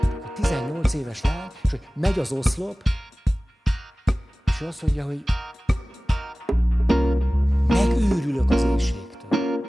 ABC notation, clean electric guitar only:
X:1
M:4/4
L:1/8
Q:"Swing 16ths" 1/4=74
K:Bbm
V:1 name="Clean electric guitar"
z [B,DFB] z [B,DFB] z [B,DFB] z [B,DFB] | z [B,EGB] z [B,EGB] z [B,EGB] z [B,EGB] | z [B,DFB] z [B,DFB] z [B,DFB] z [B,DFB] |]